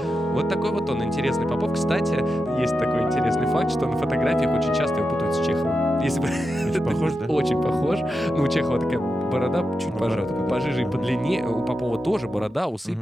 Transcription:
<<
  \new Staff \with { instrumentName = "Cornet" } { \time 3/4 \key b \major \tempo 4 = 73 ais'4 gis'8 ais'16 b'16 cis''4 | dis''8. fis''4 r16 e''8. dis''16 | cis''4 e''8 r4. | fis'8. dis''16 cis''8. b'16 gis'8. ais'16 |
ais'4 b'4. r8 | }
  \new Staff \with { instrumentName = "Flugelhorn" } { \time 3/4 \key b \major gis'4 gis'4 gis'4 | fis'2 gis'4~ | gis'2 gis'4 | fis'4 e'4 e'4 |
dis'4 dis'4. r8 | }
  \new Staff \with { instrumentName = "Trombone section" } { \time 3/4 \key b \major gis4 gis4 gis4 | b2 b4~ | b4 cis'4 gis4 | b4 b4 ais4 |
b4 b4. r8 | }
  \new Staff \with { instrumentName = "Trombone" } { \clef bass \time 3/4 \key b \major e4 e4 e4 | fis4 gis8 ais8 b4 | gis4 gis8 fis8 e4 | fis4 gis4 fis4 |
fis4 fis4. r8 | }
  \new Staff \with { instrumentName = "Tuba" } { \clef bass \time 3/4 \key b \major e,2. | dis,2. | e,2. | dis,4 e,4 fis,4 |
b,,2~ b,,8 r8 | }
>>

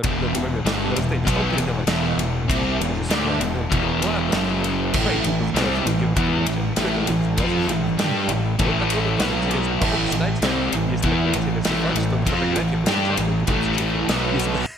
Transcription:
<<
  \new Staff \with { instrumentName = "Distorted electric guitar" } { \clef bass \time 4/4 \key e \minor \tempo 4 = 98 <e, b, e>8 <e, b,>8 <g, d g>8 <e, b,>8 <b, fis b>8 <e, b,>8 <e, b, e>8 <e, b,>8 | <c g c'>8 <e, b,>8 <d a d'>8 <e, b,>8 <e, b, e>4 <fis, cis fis>4 | <a, e a>8 <a, e>8 <c g c'>8 <a, e>8 <e b e'>8 <a, e>8 <a, e a>8 <a, e>8 | <f c' f'>8 <a, e>8 <g d' g'>8 <a, e>8 <a, e a>4 <b, fis b>4 |
<a, e a>8 <a, e>8 <c g c'>8 <a, e>8 <e b e'>8 <a, e>8 <a, e a>8 <a, e>8 | <f c' f'>8 <a, e>8 <g d' g'>8 <a, e>8 <a, e a>4 <b, fis b>4 | }
  \new Staff \with { instrumentName = "Overdriven electric guitar" } { \clef bass \time 4/4 \key e \minor <e, b, e>8 <e, b,>8 <g, d g>8 <e, b,>8 <b, fis b>8 <e, b,>8 <e, b, e>8 <e, b,>8 | <c g c'>8 <e, b,>8 <d a d'>8 <e, b,>8 <e, b, e>4 <fis, cis fis>4 | <a, e a>8 <a, e>8 <c g c'>8 <a, e>8 <e b e'>8 <a, e>8 <a, e a>8 <a, e>8 | <f c' f'>8 <a, e>8 <g d' g'>8 <a, e>8 <a, e a>4 <b, fis b>4 |
<a, e a>8 <a, e>8 <c g c'>8 <a, e>8 <e b e'>8 <a, e>8 <a, e a>8 <a, e>8 | <f c' f'>8 <a, e>8 <g d' g'>8 <a, e>8 <a, e a>4 <b, fis b>4 | }
  \new Staff \with { instrumentName = "Fingered electric bass" } { \clef bass \time 4/4 \key e \minor e,,8 e,,8 g,,8 e,,8 b,,8 e,,8 e,,8 e,,8 | c,8 e,,8 d,8 e,,8 e,,4 fis,,4 | a,,8 a,,8 c,8 a,,8 e,8 a,,8 a,,8 a,,8 | f,8 a,,8 g,8 a,,8 a,,4 b,,4 |
a,,8 a,,8 c,8 a,,8 e,8 a,,8 a,,8 a,,8 | f,8 a,,8 g,8 a,,8 a,,4 b,,4 | }
  \new DrumStaff \with { instrumentName = "Drums" } \drummode { \time 4/4 <bd cymr>8 cymr8 <cymr sn>8 cymr8 <bd cymr>8 cymr8 <cymr sn>8 cymr8 | <bd cymr>8 cymr8 <cymr sn>8 cymr8 <bd cymr>8 cymr8 <cymr sn>8 cymr8 | <cymc bd>8 cymr8 <cymr sn>8 cymr8 <bd cymr>8 cymr8 <cymr sn>8 cymr8 | <bd cymr>8 cymr8 <cymr sn>8 cymr8 <bd cymr>8 cymr8 <cymr sn>8 cymr8 |
<cymc bd>8 cymr8 <cymr sn>8 cymr8 <bd cymr>8 cymr8 <cymr sn>8 cymr8 | <bd cymr>8 cymr8 <cymr sn>8 cymr8 <bd cymr>8 cymr8 <cymr sn>8 cymr8 | }
>>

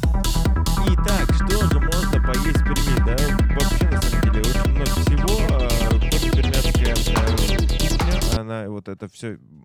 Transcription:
<<
  \new Staff \with { instrumentName = "Acid bass" } { \clef bass \time 4/4 \key e \minor \tempo 4 = 143 e16 g16 e'16 e16 g16 e'16 e16 g16 e'16 e16 g16 e'16 e16 g16 e'16 e16 | g16 e'16 e16 g16 e'16 e16 g16 e'16 e16 g16 e'16 e16 g16 e'16 e16 g16 | e'16 e16 g16 e'16 e16 g16 e'16 e16 g16 e'16 e16 g16 e'16 e16 g16 e'16 | e16 g16 e'16 e16 g16 e'16 e16 g16 e'16 e16 e16 e'16 e16 b16 e16 e16 |
e16 g16 e'16 e16 g16 e'16 e16 g16 e'16 e16 g16 e'16 e16 g16 e'16 e16 | }
  \new Staff \with { instrumentName = "Analog synth bass" } { \clef bass \time 4/4 \key e \minor r16 e,,16 e,,16 e,,16 r16 e,16 e,,16 e,,16 r16 e,,16 e,,16 e,,16 r16 e,,16 e,,16 e,16 | r16 e,,16 e,,16 e,,16 r16 e,,16 e,,16 e,,16 r16 e,,16 d,,16 e,,16 r16 e,,16 e,,16 e,,16 | r16 e,,16 e,,16 e,,16 r16 e,16 e,,16 e,,16 r16 e,,16 e,,16 e,,16 r16 e,,16 e,,16 e,16 | r16 e,,16 e,,16 e,,16 r16 e,,16 e,,16 e,,16 r16 e,,16 e,,16 e,,16 r16 e,16 e,,16 e,,16 |
r16 e,,16 e,,16 e,,16 r16 e,16 e,,16 e,,16 r16 e,,16 e,,16 e,,16 r16 e,,16 e,,16 e,16 | }
  \new DrumStaff \with { instrumentName = "Drums" } \drummode { \time 4/4 bd8 hho8 bd8 hho8 bd8 hho8 bd8 hho8 | bd8 hho8 bd8 hho8 bd8 hho8 bd8 hho8 | bd8 hho8 bd8 hho8 bd8 hho8 bd8 hho8 | bd8 hho8 bd8 hho8 bd8 hho8 bd8 hho8 |
<hh bd>16 <hh ss>16 hho16 hh16 <hc hh bd>16 <hh ss>16 hho16 hh16 <hh bd ss>16 hh16 hho16 hh16 <hc hh bd ss>16 hh16 hho16 hh16 | }
>>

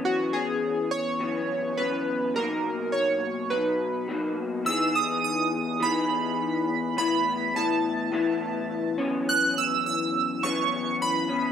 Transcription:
<<
  \new Staff \with { instrumentName = "Synth keys" } { \time 4/4 \key fis \mixolydian \tempo 4 = 104 fis'8 gis'4 cis''4. b'4 | ais'4 cis''4 b'4. r8 | e'''8 dis'''8 dis'''4 b''2 | b''4 a''2~ a''8 r8 |
fis'''8 e'''8 e'''4 cis'''4 b''4 | }
  \new Staff \with { instrumentName = "Clean electric guitar" } { \time 4/4 \key fis \mixolydian <fis, e b cis'>8 <e b cis'>4. <fis, e b cis'>4 <fis, e b cis'>4 | <b, fis ais dis'>2 <b, fis dis'>4 <b, fis ais dis'>4 | <e b dis' gis'>2 <e b dis' gis'>2 | <a, e b e'>4 <a, e b e'>4 <a, e b e'>4. <fis, e b cis'>8~ |
<fis, e b cis'>2 <fis, e b cis'>4. <e b cis'>8 | }
>>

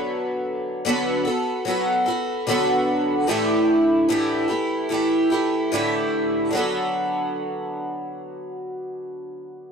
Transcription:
\new Staff \with { instrumentName = "Twelve-string acoustic guitar" } { \time 4/4 \key d \major \tempo 4 = 74 <d fis b fis' a'>4 <d fis b fis' a'>8 <b fis' a'>8 <fis b fis' a'>8 <b fis' a'>8 <d fis b fis' a'>4 | <a, d e a e' g'>4 <a, d e a e' g'>8 <e a e' g'>8 <e a e' g'>8 <e a e' g'>8 <a, d e a e' g'>4 | <d fis b fis' a'>1 | }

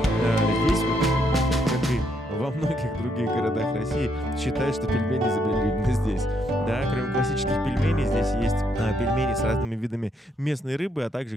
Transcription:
<<
  \new Staff \with { instrumentName = "String section" } { \time 6/8 \key d \mixolydian \tempo 4. = 62 <a' e'' c'''>2. | r2. | r2. | r2. |
r2. | }
  \new Staff \with { instrumentName = "Nylon-string guitar" } { \time 6/8 \key d \mixolydian a,8 c'8 a8 e'8 c'8 a8 | d8 a8 d'8 a8 fis'8 d'8 | d8 a8 d'8 a8 fis'8 d'8 | r8 b8 d'8 g8 g'8 d'8 |
g,8 b8 d'8 g8 g'8 d'8 | }
  \new Staff \with { instrumentName = "Steel-string acoustic guitar" } { \time 6/8 \key d \mixolydian <a, e a c' e'>16 <a c' e'>8 <a c' e'>16 <e a c' e'>8 <a, e a c' e'>16 <a c' e'>8 <a c' e'>16 <e a c' e'>8 | r2. | r2. | r2. |
r2. | }
  \new Staff \with { instrumentName = "Upright bass" } { \clef bass \time 6/8 \key d \mixolydian a,,4 a,,8 c,4 c,8 | d,4 d,8 fis,4 c,8 | d,4 d,8 fis,4 fis,,8 | g,,4 g,,8 b,,4 fis,,8 |
g,,4 g,,8 b,,4 c,8 | }
  \new DrumStaff \with { instrumentName = "Drums" } \drummode { \time 6/8 <bd cymr>8 cymr8 <bd cymr>8 sn8 sn16 sn16 sn16 sn16 | r4. r4. | r4. r4. | r4. r4. |
r4. r4. | }
>>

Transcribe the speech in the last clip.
А, здесь вот, э, как и во многих других городах России, считают, что пельмени изобрели именно здесь. Да, кроме классических пельменей, здесь есть а, пельмени с разными видами местной рыбы, а также